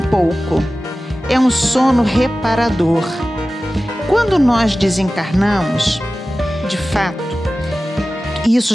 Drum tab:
CC |--------|--------|--------|x-------|
HH |xoxoxoxo|xoxoxoxo|xoxoxoxo|-oxoxoxo|
SD |--o---o-|--o---oo|--o---o-|--o---o-|
BD |o-o-o-o-|o-o-o-o-|o-o-o-o-|o-o-o-o-|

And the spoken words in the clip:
pouco. É um sono reparador. Quando nós desencarnamos, de fato, isso